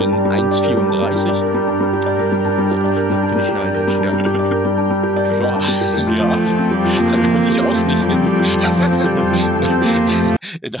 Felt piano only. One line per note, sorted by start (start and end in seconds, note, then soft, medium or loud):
0.00 0.25 G3 medium
0.00 0.12 D4 medium
0.00 0.38 G4 medium
0.00 0.64 A#4 medium
0.00 0.51 D5 medium
0.12 0.20 D4 medium
0.25 0.38 G3 medium
0.38 0.46 G4 medium
0.51 0.63 D5 medium
0.64 0.76 A#4 medium
0.77 0.89 G3 medium
0.89 0.97 D4 medium
1.02 1.15 G3 medium
1.16 1.23 G4 medium
1.28 1.41 D5 medium
1.41 1.54 A#4 medium
1.54 1.67 G3 medium
1.67 1.75 D4 medium
1.80 1.93 G3 medium
1.93 2.01 G4 medium
2.06 2.19 D5 medium
2.19 2.31 A#4 medium
2.32 2.44 G3 medium
2.45 2.52 D4 medium
2.58 2.70 G3 medium
2.71 2.78 G4 medium
2.84 2.96 D5 medium
2.97 3.09 A#4 medium
3.10 3.22 G3 medium
3.23 3.30 D4 medium
3.36 3.48 G3 medium
3.49 3.56 G4 medium
3.62 3.74 D5 medium
3.74 3.87 A#4 medium
3.87 4.00 G3 medium
4.00 4.08 D4 medium
4.13 4.25 G3 medium
4.26 4.33 G4 medium
4.39 4.51 D5 medium
4.52 4.64 A#4 medium
4.65 4.77 G3 medium
4.78 4.85 D4 medium
4.90 5.03 G3 medium
5.03 5.11 G4 medium
5.16 5.29 D5 medium
5.30 5.42 A#4 medium
5.43 5.55 G3 medium
5.55 5.63 D4 medium
5.68 5.81 G3 medium
5.81 5.89 G4 medium
5.94 6.06 G4 medium
6.07 6.19 F4 medium
6.20 6.32 F3 medium
6.33 6.40 A3 medium
6.46 6.58 F3 medium
6.59 6.66 C4 medium
6.71 6.84 G4 medium
6.84 6.97 F4 medium
6.97 7.10 F3 medium
7.10 7.18 A3 medium
7.23 7.35 F3 medium
7.36 7.43 C4 medium
7.49 7.61 G4 medium
7.62 7.74 F4 medium
7.75 7.87 F3 medium
7.88 7.95 A3 medium
8.00 8.13 F3 medium
8.13 8.21 C4 medium
8.26 8.39 G4 medium
8.39 8.52 F4 medium
8.52 8.65 F3 medium
8.65 8.73 A3 medium
8.78 8.91 F3 medium
8.91 8.99 C4 medium
9.04 9.16 G4 medium
9.17 9.29 F4 medium
9.30 9.42 F3 medium
9.43 9.50 A3 medium
9.56 9.68 F3 medium
9.69 9.76 C4 medium
9.82 9.94 G4 medium
9.95 10.07 F4 medium
10.08 10.20 F3 medium
10.21 10.28 A3 medium
10.34 10.37 F3 medium